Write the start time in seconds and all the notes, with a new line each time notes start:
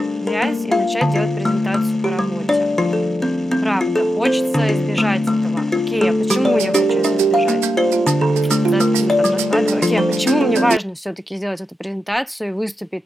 Already playing: D4
0.27 A#4
0.42 A#3
0.71 F4 F5
1.01 D3
1.16 F4
1.45 A3
1.74 A3
2.04 G4
2.19 G3
2.49 D4 D5
2.78 F3 F4
2.93 A4
3.22 C4
3.51 C4
3.81 F4
3.96 A4
4.25 C4 C5
4.54 D3 D4
4.69 F4
4.98 A3
5.27 A3
5.57 D4
5.72 F4
6.01 A3 A4
6.30 G3 G4, maracas
6.45 G3 D5
6.60 D5, maracas
6.74 D4 G4, maracas
6.89 A#4
7.04 D4 E5, maracas
7.19 G4, maracas
7.34 F5
7.48 A#3, maracas
7.62 A#3, maracas
7.77 F4 C5 D5
7.92 F4, maracas
8.06 D3 D4, maracas
8.21 D3 A4
8.36 A4, maracas
8.50 A3 D4, maracas
8.65 F4
8.80 A3 A#4, maracas
8.94 D4, maracas
9.10 D5
9.24 G3, maracas
9.39 G3, maracas
9.53 D4 A4
9.68 D4, maracas
9.82 F3 F4, maracas
9.98 F3 C5
10.12 C5, maracas
10.27 C4 F4, maracas
10.41 A4
10.56 C4 D5, maracas
10.71 F4, maracas